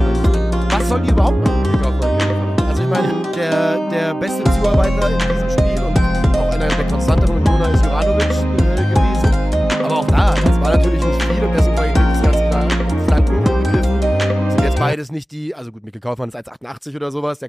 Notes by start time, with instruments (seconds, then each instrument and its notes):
Already playing: 808-style bass A#1, synth keys C#3 F3 A#3 C#4 G#4, steel-string acoustic guitar G4
0.00 synth keys F4
0.15 open hi-hat
0.21 808-style bass A#1, synth keys F3 A#3 C#4, steel-string acoustic guitar F4, kick
0.26 synth keys F4
0.33 steel-string acoustic guitar D#4, closed hi-hat
0.50 synth keys F3 A#3 C#4, steel-string acoustic guitar F4, closed hi-hat
0.54 synth keys F4
0.61 closed hi-hat
0.71 clap, closed hi-hat
0.80 cross-stick
0.87 808-style bass F2, synth keys F3 A#3 C#4, closed hi-hat
0.92 synth keys D#4
1.08 808-style bass A#1, kick, closed hi-hat
1.18 808-style bass A#1, kick
1.25 synth keys F3 A#3 C#4, closed hi-hat
1.30 synth keys G#4
1.36 808-style bass A#2
1.43 808-style bass C2, synth keys G3 C4 D#4, steel-string acoustic guitar C4, kick, closed hi-hat
1.48 synth keys G4
1.65 808-style bass G2, steel-string acoustic guitar G4, closed hi-hat
1.72 808-style bass C2, synth keys G3 C4 D#4, kick
1.76 synth keys G4
1.83 steel-string acoustic guitar F4, closed hi-hat
2.00 synth keys G3 C4 D#4, steel-string acoustic guitar D#4, closed hi-hat
2.04 synth keys G4
2.11 808-style bass G2
2.21 clap, closed hi-hat
2.30 cross-stick
2.37 synth keys G3 C4 D#4
2.42 synth keys G4
2.58 808-style bass C2, steel-string acoustic guitar F4, kick, closed hi-hat
2.76 808-style bass C3, steel-string acoustic guitar G4, closed hi-hat
2.94 synth keys G3 C4 D#4, steel-string acoustic guitar G#4
2.98 synth keys G4
3.21 synth keys G3 C4 D#4, steel-string acoustic guitar G4
3.26 synth keys G4
3.33 steel-string acoustic guitar F4
3.50 synth keys G3 C4 D#4, steel-string acoustic guitar D#4
3.54 synth keys G4
3.87 synth keys G3 C4 D#4
3.91 synth keys G4
4.25 synth keys G3 C4 D#4, steel-string acoustic guitar C4
4.29 synth keys G4
4.43 808-style bass F1, synth keys F3 G#3, string section G#3 C4 F4 C5, steel-string acoustic guitar F5, kick, closed hi-hat, crash
4.48 synth keys C4
4.64 steel-string acoustic guitar D#5, closed hi-hat
4.74 808-style bass F1, kick
4.84 steel-string acoustic guitar C#5, closed hi-hat
5.02 steel-string acoustic guitar C5, closed hi-hat
5.09 synth keys F3 G#3
5.13 synth keys C4
5.21 clap, closed hi-hat
5.30 cross-stick
5.37 synth keys F3 G#3
5.42 synth keys C4
5.58 808-style bass F1, steel-string acoustic guitar D#5, kick, closed hi-hat
5.77 steel-string acoustic guitar F5, closed hi-hat
5.93 808-style bass F1, synth keys F3 G#3, steel-string acoustic guitar G5, kick, closed hi-hat
5.98 synth keys C4
6.15 open hi-hat
6.24 808-style bass F1, steel-string acoustic guitar F5, kick
6.34 steel-string acoustic guitar D#5, closed hi-hat
6.52 steel-string acoustic guitar F5, closed hi-hat
6.59 synth keys F3 G#3, closed hi-hat
6.63 synth keys C4
6.71 clap, closed hi-hat
6.80 cross-stick
6.87 808-style bass C2, synth keys F3 G#3, closed hi-hat
6.92 synth keys A#3
7.08 808-style bass F1, kick, closed hi-hat
7.18 808-style bass F1, kick
7.27 closed hi-hat
7.36 808-style bass F2
7.43 808-style bass G#1, synth keys D#3 G#3, string section D#4, steel-string acoustic guitar G#5, kick, closed hi-hat
7.47 synth keys C4
7.64 808-style bass D#2, steel-string acoustic guitar G5, closed hi-hat
7.74 808-style bass G#1, kick
7.83 steel-string acoustic guitar F5, closed hi-hat
8.02 steel-string acoustic guitar D#5, closed hi-hat
8.09 808-style bass D#2, synth keys D#3 G#3
8.14 synth keys D#4
8.21 clap, closed hi-hat
8.30 cross-stick
8.37 synth keys D#3 G#3
8.42 synth keys C4
8.58 808-style bass G#1, steel-string acoustic guitar F5, kick, closed hi-hat
8.77 808-style bass G#2, steel-string acoustic guitar G5, closed hi-hat
8.93 808-style bass G#1, synth keys D#3 G#3, steel-string acoustic guitar G#5, kick, closed hi-hat
8.98 synth keys C4
9.14 808-style bass A#1, closed hi-hat, open hi-hat
9.21 808-style bass G#1, steel-string acoustic guitar G5, kick, closed hi-hat
9.27 closed hi-hat
9.32 steel-string acoustic guitar F5, closed hi-hat
9.52 808-style bass D#2, steel-string acoustic guitar D#5, closed hi-hat
9.59 808-style bass G#1, synth keys D#3 G#3
9.63 synth keys C4
9.71 clap, closed hi-hat
9.80 cross-stick
9.87 synth keys D#3 G#3, closed hi-hat
9.92 synth keys C4
9.96 closed hi-hat
10.02 closed hi-hat
10.08 808-style bass G#1, kick, closed hi-hat
10.18 808-style bass G#1, kick
10.27 steel-string acoustic guitar C5, closed hi-hat
10.32 closed hi-hat
10.36 clap, closed hi-hat
10.41 synth keys F3 A#3, closed hi-hat
10.46 808-style bass A#1, string section F3 A#3 C#4 A#4, synth keys C#4 F4, steel-string acoustic guitar F5, kick, closed hi-hat
10.65 steel-string acoustic guitar D#5, closed hi-hat
10.72 808-style bass A#1, synth keys F3 A#3 C#4, kick
10.76 synth keys F4
10.83 steel-string acoustic guitar C#5, closed hi-hat
10.99 synth keys F3 A#3 C#4, steel-string acoustic guitar C5, closed hi-hat
11.04 synth keys F4
11.21 clap, closed hi-hat
11.30 cross-stick
11.37 synth keys F3 A#3 C#4
11.42 synth keys G#4
11.58 808-style bass A#1, steel-string acoustic guitar D#5, kick, closed hi-hat
11.77 steel-string acoustic guitar F5, closed hi-hat
11.94 808-style bass A#1, synth keys F3 A#3 C#4, steel-string acoustic guitar G5, kick, closed hi-hat
11.99 synth keys F4
12.15 open hi-hat
12.21 808-style bass A#1, synth keys F3 A#3 C#4, steel-string acoustic guitar F5, kick
12.26 synth keys F4
12.33 steel-string acoustic guitar D#5, closed hi-hat
12.50 synth keys F3 A#3 C#4, steel-string acoustic guitar F5, closed hi-hat
12.54 synth keys F4
12.61 closed hi-hat
12.71 clap, closed hi-hat
12.80 cross-stick
12.87 808-style bass F2, synth keys F3 A#3 C#4, closed hi-hat
12.92 synth keys D#4
13.08 808-style bass A#1, kick, closed hi-hat
13.18 808-style bass A#1, kick
13.25 synth keys F3 A#3 C#4, closed hi-hat
13.30 synth keys G#4
13.36 808-style bass A#2
13.43 808-style bass C2, synth keys G3 C4 D#4, string section G3 C4 D#4 C5, steel-string acoustic guitar C5, kick, closed hi-hat
13.48 synth keys G4
13.65 808-style bass G2, steel-string acoustic guitar G5, closed hi-hat
13.72 808-style bass C2, synth keys G3 C4 D#4, kick
13.76 synth keys G4
13.83 steel-string acoustic guitar F5, closed hi-hat
14.00 synth keys G3 C4 D#4, steel-string acoustic guitar D#5, closed hi-hat
14.04 synth keys G4
14.11 808-style bass G2
14.21 clap, closed hi-hat
14.30 cross-stick
14.37 synth keys G3 C4 D#4
14.42 synth keys G4
14.58 808-style bass C2, steel-string acoustic guitar F5, kick, closed hi-hat
14.76 808-style bass C3, steel-string acoustic guitar G5, closed hi-hat